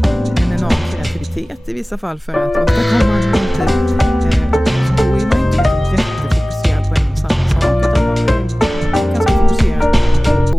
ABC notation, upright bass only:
X:1
M:4/4
L:1/16
Q:"Swing 16ths" 1/4=91
K:Am
V:1 name="Upright bass" clef=bass
A,,,4 E,,4 z8 | A,,,4 E,,4 D,,4 C,,3 z | F,,,4 A,,,4 G,,,4 F,,,2 B,,,2 | _B,,,4 F,,4 D,,4 B,,,2 F,,,2 |]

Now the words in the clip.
en enorm kreativitet i vissa fall för att åstadkomma en måltid. Eh, så då är man ju inte liksom jättefokuserad på en och samma sak utan man är ganska fokuserad på, på